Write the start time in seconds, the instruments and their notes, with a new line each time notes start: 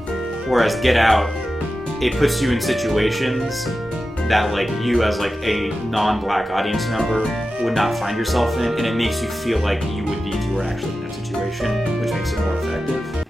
Already playing: cuban tres D#4
0.07 upright bass D#2, nylon-string guitar D#3 G3 D#4 F4, clarinet A#4, high bongo, high conga, long guiro, claves, maracas
0.33 cuban tres G4, high conga, maracas
0.43 upright bass A#1, clarinet C5
0.58 nylon-string guitar D#3 G3 D#4 F4, cuban tres A#4, clarinet D5, high bongo, high conga, short guiro, claves, maracas
0.83 upright bass D#2, cuban tres D#4, high conga, short guiro, maracas
0.94 clarinet C5
1.09 upright bass D#2, muted nylon-string guitar stroke, high bongo, high conga, long guiro, maracas
1.34 nylon-string guitar G3 D#4 F4, cuban tres G4, high conga, claves, maracas
1.44 upright bass D#2, clarinet A#4
1.60 nylon-string guitar D#3 G3 D#4 F4, clarinet G4, high bongo, low bongo, high conga, short guiro, maracas
1.86 nylon-string guitar G3 D#4 F4, cuban tres D4, high conga, short guiro, maracas
1.99 upright bass C2
2.12 upright bass A#1, nylon-string guitar F3 G#3 D4 F4, cuban tres D4, clarinet A#4, high bongo, high conga, long guiro, claves, maracas
2.37 high bongo, high conga, maracas
2.47 upright bass F2, clarinet C5
2.63 nylon-string guitar F3 G#3 D4 F4, cuban tres G#4, clarinet D5, high bongo, high conga, short guiro, maracas
2.88 upright bass A#1, cuban tres D4, high bongo, high conga, short guiro, maracas
2.98 clarinet A#4
3.13 upright bass A#1, muted nylon-string guitar stroke, high bongo, high conga, long guiro, claves, maracas
3.40 nylon-string guitar G#3 D4 F4, cuban tres F4, high bongo, high conga, maracas
3.50 upright bass A#1, clarinet C5
3.65 nylon-string guitar F3 G#3 D4 F4, clarinet A#4, high bongo, low bongo, high conga, short guiro, maracas
3.91 nylon-string guitar G#3 D4 F4, cuban tres D#4, high conga, short guiro, maracas
4.03 upright bass F2
4.16 upright bass D#2, nylon-string guitar D#3 G3 D#4 F4, clarinet C5, high bongo, high conga, long guiro, claves, maracas
4.43 cuban tres G4, high conga, maracas
4.52 upright bass A#1, clarinet A#4
4.68 nylon-string guitar D#3 G3 D#4 F4, clarinet G4, cuban tres A#4, high bongo, high conga, short guiro, claves, maracas
4.94 upright bass D#2, cuban tres D#4, high conga, short guiro, maracas
5.03 clarinet G4
5.19 upright bass D#2, muted nylon-string guitar stroke, high bongo, high conga, long guiro, maracas
5.44 nylon-string guitar G3 D#4 F4, cuban tres G4, clarinet A#4, high conga, claves, maracas
5.57 upright bass D#2
5.70 nylon-string guitar D#3 G3 D#4 F4, high bongo, low bongo, high conga, short guiro, maracas
5.96 nylon-string guitar G3 D#4 F4, cuban tres D4, short guiro, maracas
6.09 upright bass C2
6.22 clarinet A#4
6.58 clarinet C5
6.73 upright bass A#1, nylon-string guitar A#3 D4 F4, cuban tres A#3 D4 F4, low bongo, high conga, long guiro, claves, maracas
6.99 upright bass A#1, nylon-string guitar A#3 D4 F4, cuban tres A#3 D4 F4, low bongo, high conga, long guiro, claves, maracas
7.24 upright bass A#1, nylon-string guitar A#3 D4 F4, cuban tres A#3 D4 F4, clarinet D5, low bongo, high conga, long guiro, claves, maracas
7.51 viola G4, clarinet D#5
7.76 upright bass A#1, cuban tres A#3 D4 F4, nylon-string guitar A#3 D4 F4, viola F4, clarinet D5, low bongo, high conga, long guiro, claves, maracas
8.01 viola D#4, clarinet C5
8.26 upright bass D#2, nylon-string guitar D#3 G3 D#4 F4, viola D#4, clarinet A#4, cuban tres D#5, high bongo, high conga, long guiro, claves, maracas
8.51 viola D#4, cuban tres G4, clarinet A#4, high bongo, high conga, maracas
8.65 upright bass D#3
8.77 nylon-string guitar D#3 G3 D#4 F4, high bongo, high conga, short guiro, claves, maracas
9.04 upright bass D#2, nylon-string guitar G3 D#4 F4, viola A#3, cuban tres D#4, clarinet G4, high bongo, short guiro, maracas
9.29 muted nylon-string guitar stroke, high bongo, high conga, long guiro, maracas
9.55 upright bass D#2, cuban tres G4, high bongo, high conga, claves, maracas
9.81 nylon-string guitar D#3 G3 D#4 F4, high bongo, low bongo, high conga, short guiro, maracas
10.06 nylon-string guitar G3 D#4 F4, cuban tres G#4, high conga, short guiro, maracas
10.19 upright bass F2
10.32 upright bass A#1, nylon-string guitar F3 G#3 D4 F4, cuban tres D4, high bongo, high conga, long guiro, claves, maracas
10.58 high conga, maracas
10.71 upright bass A#2
10.83 nylon-string guitar F3 G#3 D4 F4, cuban tres G#4, high bongo, high conga, short guiro, maracas
11.09 upright bass A#1, nylon-string guitar G#3 D4 F4, high bongo, high conga, short guiro, maracas
11.34 cuban tres F4, muted nylon-string guitar stroke, high bongo, high conga, low conga, long guiro, claves, maracas
11.60 upright bass A#1, viola G4, cuban tres D5, clarinet D#5, high bongo, high conga, low conga, maracas
11.85 nylon-string guitar F3 G#3 D4 F4, viola F4, clarinet D5, high bongo, low bongo, high conga, short guiro, maracas
12.11 nylon-string guitar G#3 D4 F4, viola D#4, cuban tres A#4, clarinet C5, high bongo, high conga, short guiro, maracas
12.24 upright bass D2
12.37 upright bass D#2, nylon-string guitar D#3 G3 D#4 F4, viola D#4, clarinet A#4, cuban tres D#5, high bongo, high conga, long guiro, claves, maracas
12.62 viola A#3, clarinet G4, cuban tres G4, high bongo, high conga, maracas
12.75 upright bass D#3
12.87 nylon-string guitar D#3 G3 D#4 F4, high bongo, high conga, short guiro, claves, maracas
13.13 upright bass D#2, nylon-string guitar G3 D#4 F4, cuban tres D#4, viola D#4, clarinet A#4, high bongo, short guiro, maracas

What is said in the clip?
whereas Get Out, it puts you in situations that like you as like a non-black audience member would not find yourself in, and it makes you feel like you would be if you were actually in that situation, which makes it more effective.